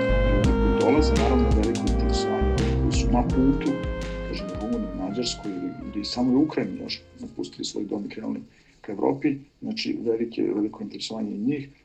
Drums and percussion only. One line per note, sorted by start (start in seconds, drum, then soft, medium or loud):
0.44 kick loud
0.44 closed hi-hat medium
0.81 closed hi-hat medium
1.16 snare loud
1.16 closed hi-hat medium
1.51 kick loud
1.51 closed hi-hat soft
1.63 closed hi-hat medium
1.75 closed hi-hat medium
1.87 closed hi-hat medium
2.58 snare loud
2.58 closed hi-hat medium
2.94 kick medium
3.30 kick loud
3.30 closed hi-hat medium
3.66 closed hi-hat medium
3.84 kick loud
4.01 snare loud
4.01 closed hi-hat medium
4.37 closed hi-hat soft
4.49 closed hi-hat medium
4.55 kick medium
4.61 closed hi-hat medium
4.73 closed hi-hat medium
5.44 snare loud
5.44 closed hi-hat medium
6.15 kick loud
6.15 closed hi-hat medium
6.51 closed hi-hat soft
6.63 closed hi-hat medium
6.70 cross-stick medium
6.75 closed hi-hat soft
6.87 snare loud
6.87 closed hi-hat medium
7.23 kick medium
7.23 closed hi-hat medium